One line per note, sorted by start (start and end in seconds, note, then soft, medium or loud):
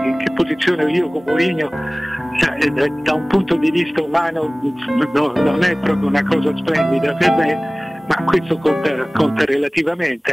0.00 1.70 D2 soft
0.00 0.30 A2 soft
0.00 0.77 D3 soft
0.00 0.78 F3 soft
0.00 1.69 C4 soft
0.00 1.70 C5 soft
0.00 1.74 D5 medium
0.00 1.31 E5 medium
0.79 1.69 F3 soft
1.28 3.04 F4 soft
1.28 2.60 B4 medium
1.72 5.33 D2 soft
2.18 3.93 B2 soft
2.63 4.39 D3 soft
3.08 4.86 B3 soft
3.52 5.33 D4 soft
4.42 5.34 B2 soft
4.88 5.37 C5 medium
5.36 9.10 C2 medium
5.36 7.20 A#4 medium
5.36 6.80 D5 medium
5.83 7.66 G2 soft
6.29 8.14 C3 soft
6.76 8.18 E3 soft
6.76 7.24 E5 medium
7.24 9.11 A3 medium
7.24 9.12 E5 medium
7.24 8.71 G5 medium
8.19 9.12 E3 soft
8.67 9.45 G4 medium
8.67 9.45 C#5 medium
9.15 9.45 A2 medium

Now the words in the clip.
in che posizione io con Mourinho cioè, eh, da un punto di vista umano no, non è proprio una cosa splendida per me, ma questo conta, conta relativamente,